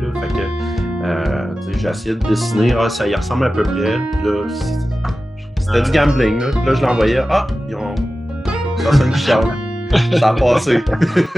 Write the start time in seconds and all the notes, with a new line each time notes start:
Already playing: C#2 A#2 F4 G#4
0.15 F4
0.30 D#2 A#2, kick
0.35 F4
0.59 A#3
0.76 F2 A#2 A#3, kick
1.25 F#2 A#2, kick
1.56 C#5
1.74 G#2 A#2, kick
2.03 muted upright bass stroke
2.20 A#2 D#4, kick
2.41 F4
2.51 A#3
2.57 G#4
2.68 D#2 D#3 A#3 F#4, kick
2.98 F#4
3.17 F2 D#3, kick
3.54 D#4
3.65 F#2 D#3 C#4, kick
3.85 D#4
3.95 muted upright bass stroke
4.13 D#2 D#3, kick
4.43 A#3
4.60 A#1 D#3, kick
4.91 D#5
5.08 G#1 D#3, kick
5.57 F#1 D#3, kick
5.88 A#4 D#5
6.05 G#1 D#3 C#5, kick
6.24 A#4
6.33 muted upright bass stroke
6.40 G#4
6.52 A#1 A#2 F4, kick
6.71 D#4
6.89 C#4
7.01 C2 A#2, kick
7.49 C#2 A#2, kick
7.80 A#3
7.97 D#2 A#2, kick
8.29 C#4
8.45 F2 A#2 F4 A#4, kick
8.64 F4 A#4
8.76 A#3 D#4 G#4
8.94 F#2 A#2 D#4 G#4, kick
9.10 C#4 F4
9.25 A#3 C#4
9.30 F4
9.42 G#2 A#2 F4, kick
9.90 A#2, kick
10.38 F2, kick
10.69 D#4, muted upright bass stroke
10.86 F2 A2, kick
11.17 A4